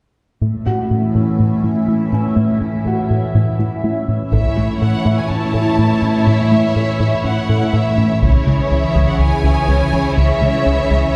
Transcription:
0.42 analog synth bass A2, cello section A2, analog synth pad E3 C#4 E4 E5, synth arpeggio sound A3
0.66 analog synth bass A2, synth arpeggio sound C#4, felt piano F#4 F#5
0.91 analog synth bass A2, synth arpeggio sound A4
1.15 analog synth bass A2, synth arpeggio sound A4
1.39 analog synth bass A2, synth arpeggio sound A3
1.64 analog synth bass A3, synth arpeggio sound E4
1.88 analog synth bass A3, synth arpeggio sound E4
2.12 analog synth bass A2, synth arpeggio sound C#4, felt piano G#5
2.36 analog synth bass A2, synth arpeggio sound A3
2.61 analog synth bass A2, synth arpeggio sound C#4
2.85 analog synth bass A2, felt piano F#4 F#5, synth arpeggio sound A4
3.10 analog synth bass A2, synth arpeggio sound A4
3.35 analog synth bass A2, synth arpeggio sound A3
3.59 analog synth bass A3, synth arpeggio sound E4
3.84 analog synth bass A3, synth arpeggio sound E4
4.08 analog synth bass A2, synth arpeggio sound C#4
4.32 cello section A2, analog synth bass A2, analog synth pad E3 C#4 E4 E5, synth arpeggio sound A3, violin section E4 C#5 E5, taiko
4.57 analog synth bass A3, synth arpeggio sound E4
4.82 analog synth bass A2, synth arpeggio sound A4, violin section F#5
5.05 analog synth bass A2, synth arpeggio sound A3, felt piano E5
5.19 violin section G#5
5.30 analog synth bass A2, synth arpeggio sound C#4, violin section A5
5.54 analog synth bass A2, felt piano E4 E5, synth arpeggio sound A4
5.79 analog synth bass A2, synth arpeggio sound A3
6.02 analog synth bass A2, synth arpeggio sound C#4
6.27 analog synth bass A2, synth arpeggio sound A3, violin section E5
6.52 analog synth bass A3, synth arpeggio sound E4
6.76 analog synth bass A2, synth arpeggio sound A4, felt piano C#5
7.00 analog synth bass A2, synth arpeggio sound A3
7.24 analog synth bass A2, synth arpeggio sound C#4, violin section F#5
7.49 analog synth bass A2, synth arpeggio sound A4
7.73 analog synth bass A2, synth arpeggio sound A3, violin section E5
7.98 analog synth bass A2, synth arpeggio sound C#4
8.22 analog synth bass C#2, cello section C#3, synth arpeggio sound C#3, analog synth pad E3 C#4 G#4 C#5, violin section E4 C#5, taiko
8.47 analog synth bass C#3, synth arpeggio sound G#3
8.71 analog synth bass C#2, synth arpeggio sound C#4, violin section E5
8.95 analog synth bass C#2, synth arpeggio sound C#3, taiko
9.09 violin section F#5
9.19 analog synth bass C#2, synth arpeggio sound E3, violin section G#5
9.44 analog synth bass C#2, synth arpeggio sound C#4, felt piano E5
9.68 analog synth bass C#2, synth arpeggio sound C#3
9.92 analog synth bass C#2, synth arpeggio sound E3
10.17 analog synth bass C#2, synth arpeggio sound C#3, violin section E5
10.41 analog synth bass C#3, synth arpeggio sound G#3
10.65 analog synth bass C#2, synth arpeggio sound C#4
10.91 analog synth bass C#2, synth arpeggio sound C#3

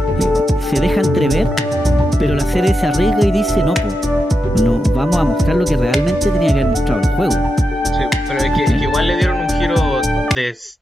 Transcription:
Already playing: felt piano D4 A4 D5 G5 A5, soft synth lead A4
0.08 sub bass E1, felt piano A4, mid tom
0.21 sub bass E1, felt piano D4, shaker
0.35 felt piano D5, shaker
0.48 felt piano D4, kick, shaker
0.63 felt piano G5
0.76 sub bass E1, felt piano D4, shaker
0.90 felt piano A5
1.03 felt piano D4, mid tom, high tom, shaker
1.17 felt piano A4, high tom
1.30 sub bass E1, felt piano D4, shaker
1.44 felt piano D5, mid tom
1.51 soft synth lead E5
1.58 felt piano D4, soft synth lead D5, finger snap, mid tom, shaker
1.72 felt piano G5, mid tom, shaker
1.85 sub bass B1, felt piano D4, mid tom, shaker
1.99 felt piano A5, mid tom
2.12 felt piano D4, soft synth lead E5, kick, shaker
2.26 sub bass E1, felt piano G4, mid tom
2.39 sub bass E1, felt piano D4, soft synth lead F#5, shaker
2.53 felt piano B4
2.67 felt piano D4, kick, shaker
2.81 felt piano D5
2.94 sub bass E1, felt piano D4, shaker
3.08 felt piano E5
3.21 felt piano D4, soft synth lead E5, kick, shaker
3.34 felt piano G4
3.48 sub bass E1, felt piano D4, shaker
3.62 felt piano B4
3.75 felt piano D4, finger snap, kick, shaker
3.90 felt piano D5, shaker
4.03 sub bass E1, felt piano D4, soft synth lead D5, shaker
4.17 felt piano E5
4.30 felt piano D4, soft synth lead B4, kick, shaker
4.44 sub bass E1, felt piano G4, mid tom
4.57 sub bass E1, felt piano D4, shaker
4.71 felt piano B4
4.85 felt piano D4, kick, shaker
4.99 felt piano D5
5.12 sub bass E1, felt piano D4, shaker
5.26 felt piano E5
5.39 felt piano D4, kick, mid tom, shaker
5.53 felt piano G4
5.66 sub bass E1, felt piano D4, shaker
5.81 felt piano B4
5.93 felt piano D4, soft synth lead D5, finger snap, kick, shaker
6.08 felt piano D5, mid tom, shaker
6.21 sub bass E1, felt piano D4, shaker
6.35 felt piano E5
6.47 felt piano D4, soft synth lead E5, kick, shaker
6.62 sub bass E1, felt piano A4, mid tom
6.74 sub bass E1, felt piano D4, soft synth lead F#5, shaker
6.90 felt piano D5
7.03 felt piano D4, kick, shaker
7.17 felt piano G5
7.28 sub bass E1, felt piano D4, soft synth lead G5, shaker
7.44 felt piano A5
7.57 felt piano D4, kick, shaker
7.71 felt piano A4
7.85 sub bass E1, felt piano D4, shaker
7.99 felt piano D5
8.12 felt piano D4, finger snap, kick, shaker
8.26 felt piano G5, shaker
8.37 sub bass E1, felt piano D4, soft synth lead A5, shaker
8.53 felt piano A5
8.67 felt piano D4, kick, shaker
8.80 sub bass E1, felt piano A4, mid tom
8.94 sub bass E1, felt piano D4, shaker
9.08 felt piano D5
9.20 felt piano D4, soft synth lead G5, kick, shaker
9.35 felt piano G5
9.48 sub bass E1, felt piano D4, shaker
9.62 felt piano A5
9.75 felt piano D4, soft synth lead G5, kick, mid tom, shaker
9.90 felt piano A4
10.03 sub bass D1, felt piano D4, shaker
10.16 felt piano D5
10.28 felt piano D4, soft synth lead D5, finger snap, kick, shaker

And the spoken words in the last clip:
eh, se deja entrever, pero la serie se arriesga y dice, no, po, no, vamos a mostrar lo que realmente tenía que haber mostrado el juego. Sí, pero es que, igual le dieron un giro de